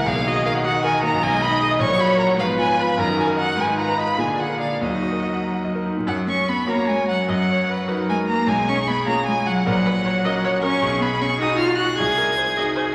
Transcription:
0.06 grand piano B1, cello D#3, viola G#4, violin F5
0.16 grand piano A#3
0.27 grand piano F#4, violin D#5
0.36 grand piano D#5
0.46 grand piano A#4, violin F5
0.55 grand piano F#5
0.64 viola F#4, violin F#5, grand piano D#6
0.73 grand piano F#5
0.84 grand piano A#4, violin G#5
0.93 grand piano D#5
1.02 grand piano A#3, violin A#5
1.13 grand piano F#2
1.22 grand piano B1, viola D#5, violin G#5
1.33 grand piano G#3
1.42 grand piano D#4, violin B5
1.51 grand piano D#5
1.60 grand piano G#4, violin D#6
1.71 grand piano D#5
1.79 grand piano A#1, cello F#3, viola C#5, violin C#6
1.89 grand piano A#3
1.98 grand piano F#4, violin B5
2.09 grand piano C#5
2.17 grand piano A#4, violin A#5
2.27 grand piano F#5
2.36 grand piano G#2, viola B4, violin F5
2.40 cello F3
2.46 grand piano B3
2.57 grand piano F4, violin G#5
2.67 grand piano B4
2.76 grand piano F4
2.80 violin B5
2.87 grand piano F5
2.98 grand piano F#2, cello D#3, viola A#4, violin A#5
3.08 grand piano D#4
3.17 grand piano F#4, violin G#5
3.27 grand piano A#4
3.36 grand piano D#5, violin F#5
3.46 grand piano F#5
3.56 grand piano G#2, cello D#3, viola B4
3.61 violin G#5
3.67 grand piano D#4
3.77 grand piano F4, violin A#5
3.87 grand piano B4
3.98 grand piano D#5, violin B5
4.07 grand piano F5
4.17 grand piano A#2, cello D3, viola G#4, violin G#5
4.28 grand piano D4
4.38 grand piano F4, violin F#5
4.49 grand piano A#4
4.60 grand piano D5, violin F5
4.70 grand piano F5
4.81 grand piano D#2, cello F#3, viola F#4, violin D#5
4.91 grand piano D#4
5.02 grand piano F#4
5.12 grand piano A#4
5.23 grand piano D#5
5.33 grand piano F#5
5.44 grand piano A#5
5.53 grand piano F#5
5.65 grand piano D#5
5.75 grand piano A#4
5.86 grand piano D#4
5.97 grand piano A#2
6.07 grand piano F#2, cello F#3, violin F#5
6.28 cello C#4, violin C#6
6.49 cello B3, violin B5
6.67 cello A#3, grand piano C#4 F#4 A#4, viola C#5, violin A#5
6.88 cello G#3, violin G#5
7.09 cello F#3, violin F#5
7.28 grand piano F#2, cello F#3, viola D#5, violin F#5
7.49 viola C#5
7.70 viola B4
7.88 grand piano D#4 F#4 B4, viola A#4
8.09 cello G#3, violin G#5
8.28 cello A#3, violin A#5
8.47 grand piano B1, cello G#3, viola G#4, violin G#5
8.69 cello C#4, violin C#6
8.87 cello B3, violin B5
9.06 cello A#3, grand piano C#4 F4 G#4, violin A#5
9.26 cello G#3, violin G#5
9.47 cello F#3, violin F#5
9.66 grand piano A#1, cello F#3, viola A#4, violin F#5
9.85 viola B4
10.04 viola C#5
10.24 grand piano C#4 F#4 A#4, viola D#5
10.44 viola C#5
10.62 cello C#4, viola A#4, violin C#6
10.82 grand piano B1, viola G#4
11.01 cello B3, violin B5
11.21 cello C#4, violin C#6
11.39 cello D#4, grand piano D#4 F#4 G#4, viola F#4, violin D#6
11.58 cello F4, violin F6
11.78 cello F#4, violin F#6
11.97 grand piano C2, cello G#4, viola G#4, violin G#6
12.17 viola A#4
12.37 viola C5
12.56 grand piano D#4 F#4 G#4, viola D#5
12.76 viola C5

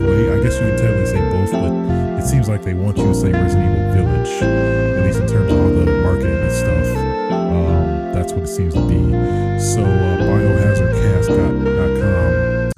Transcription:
Already playing: fretless electric bass C2, fm electric piano G3 A#3 D4 E4 A#4
0.07 alto saxophone A#4
0.43 alto saxophone C5
0.63 fretless electric bass A#1
1.16 fretless electric bass C2, alto saxophone A4
1.52 fm electric piano F3 A3 C4 G4 E5
1.89 fretless electric bass F1, alto saxophone F4
2.25 fretless electric bass C2
2.96 fretless electric bass A#1, fm electric piano G3 C4 D4 F4 A#4
3.33 alto saxophone F4
3.52 fretless electric bass G1
4.06 fretless electric bass A#1, alto saxophone G4
4.40 fretless electric bass A1, fm electric piano G3 A3 C4 E4 G4, alto saxophone C5
4.97 fretless electric bass A1
5.14 alto saxophone A#4
5.22 alto saxophone C5
5.29 alto saxophone A#4
5.48 fretless electric bass C2, fm electric piano G3 A#3 D4 E4 A#4
5.87 alto saxophone A#4
6.23 alto saxophone C5
6.41 fretless electric bass A#1
6.95 fretless electric bass C2, alto saxophone A4
7.29 fm electric piano F3 A3 C4 G4 E5
7.67 fretless electric bass F1, alto saxophone F4
8.74 fretless electric bass A#1, fm electric piano G3 C4 D4 F4 A#4
9.13 alto saxophone F4
9.30 fretless electric bass G1
9.84 fretless electric bass A#1, alto saxophone G4
10.19 fretless electric bass A1, fm electric piano G3 A3 C4 E4 G4, alto saxophone C5
10.75 fretless electric bass A1
10.92 alto saxophone A#4
11.27 fretless electric bass C2, fm electric piano G3 A#3 D4 E4 A#4
11.65 alto saxophone A#4
12.01 alto saxophone C5
12.20 fretless electric bass A#1

